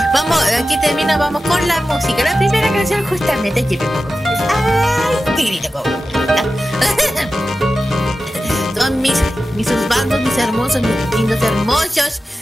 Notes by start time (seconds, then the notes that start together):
Already playing: D#2 G5
0.13 D#5
0.26 A#1 D#4 G4 A#4, high conga, high timbale, low timbale, short guiro
0.41 high timbale, short guiro
0.55 D#2 G5, high conga, high timbale, long guiro
0.85 D#4 G4 A#4 G5, high conga, short guiro
1.00 G2, high timbale, short guiro
1.14 D#2, high conga, low timbale, long guiro
1.30 low timbale
1.44 A#1 D#4 G4 A#4, high conga, low timbale, short guiro
1.60 low timbale, short guiro
1.74 C2 D#5, high conga, high timbale, long guiro
1.90 F5
2.03 D#4 G4 C5, high conga, high timbale, short guiro
2.18 D#2 G5, high timbale, short guiro
2.33 C2, high conga, high timbale, long guiro
2.50 D#5
2.62 G2 D#4 G4 C5, high conga, high timbale, low timbale, short guiro
2.77 high conga, high timbale, short guiro
2.91 C2 C5, high conga, high timbale, long guiro
3.06 C5, high conga
3.21 D#4 G4 C5, high conga, high timbale, short guiro
3.36 D#2, high timbale, short guiro
3.50 C2, high conga, high timbale, long guiro
3.80 A#1 D#4 G4 C5, high conga, high timbale, low timbale, short guiro
3.94 high conga, high timbale, short guiro
4.09 G#1 D#5, high conga, high timbale, long guiro
4.25 F5
4.38 D#4 G#4 C5, high conga, high timbale, short guiro
4.53 C2 G5, high timbale, short guiro
4.67 G#1, high conga, high timbale, long guiro
4.83 D#5
4.97 D#4 G#4 C5, high conga, high timbale, low timbale, short guiro
5.12 D#5, high conga, high timbale, short guiro
5.26 D#2 D#4 G4 A#4 D#5 G5, low conga, high timbale, long guiro
5.84 D#2 D#4 G4 A#4 D#5 G5, low conga, high timbale, long guiro
6.14 D#2 D#4 G4 A#4 D#5 G5, low conga, high timbale, long guiro
6.28 D#2 D#4 G4 A#4 D#5 G5, low conga, high timbale, long guiro
6.43 C2, cowbell, long guiro
6.58 D#5
6.72 D#4 G4 C5 C#5, cowbell, high conga, short guiro
6.88 A#4, short guiro
7.02 D#2 C#5, cowbell, long guiro
7.17 D#5, high conga
7.31 G2 D#4 G4 C5 C#5, cowbell, high conga, short guiro
7.47 A#4, short guiro
7.60 C2 C#5, cowbell, long guiro
7.76 D#5
7.90 D#4 G4 C5 C#5, cowbell, high conga, short guiro
8.06 A#4, short guiro
8.19 D#2 C#5, cowbell, long guiro
8.35 D#5, high conga
8.48 G2 D#4 G4 C5, cowbell, high conga, low conga, low timbale, short guiro
8.64 short guiro
8.78 G1, cowbell, long guiro
9.08 D4 G4 A#4, cowbell, high conga, short guiro
9.23 short guiro
9.37 A#1, cowbell, long guiro
9.52 high conga
9.66 D2 D4 G4 A#4, cowbell, high conga, low timbale, short guiro
9.81 short guiro
9.95 G1, cowbell, long guiro
10.10 D#5, low conga
10.25 D4 G4 A#4 C#5, cowbell, high conga, short guiro
10.39 A#4, short guiro
10.53 A#1 C#5, cowbell, long guiro
10.68 G1 D#5
10.83 A#1 D4 G4 A#4 C#5, cowbell, high conga, low conga, low timbale, short guiro
10.97 C2 A#4, short guiro
11.12 C2 C#5, cowbell, long guiro
11.28 D#5
11.41 D#4 G4 C5 C#5, cowbell, high conga, short guiro
11.55 A#4, short guiro
11.71 D#2 C#5, cowbell, long guiro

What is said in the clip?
Vamos, aquí termina, vamos con la música. La primera canción justamente que me pongo feliz. ¡Ay! ¡Qué grito como, como loca! Son mis, mis bandos, mis hermosos, mis lindos hermosos.